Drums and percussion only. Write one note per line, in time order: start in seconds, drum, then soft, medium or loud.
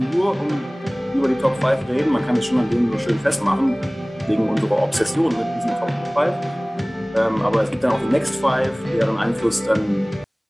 0.12 ride medium
0.33 snare medium
0.49 snare soft
0.49 ride medium
0.87 kick loud
0.87 ride medium
1.24 ride medium
1.45 snare medium
1.61 snare loud
1.61 ride medium
1.81 kick loud
1.99 snare soft
1.99 ride medium
2.19 snare medium
2.35 ride medium
2.56 snare soft
2.72 kick medium
2.72 ride medium
2.92 snare soft
3.09 snare loud
3.09 ride medium
3.30 snare medium
3.46 ride medium
3.83 kick loud
3.83 ride medium
4.20 kick medium
4.20 ride medium
4.57 snare loud
4.57 ride medium
4.78 snare medium
4.94 kick loud
4.94 ride medium
5.15 snare medium
5.31 ride medium
5.68 ride medium
5.88 snare loud
6.05 ride medium
6.26 snare soft
6.42 snare soft
6.42 ride medium
6.79 kick loud
6.79 ride medium
7.16 ride medium
7.37 snare medium
7.53 snare loud
7.53 ride medium
7.74 kick loud
7.90 snare soft
7.90 ride medium
8.11 snare medium
8.27 ride medium
8.48 snare soft
8.64 kick loud
8.64 ride medium
8.85 snare soft
9.01 snare loud
9.01 ride medium
9.22 snare medium
9.38 ride medium
9.75 kick loud
9.75 ride medium
10.12 kick medium
10.12 ride medium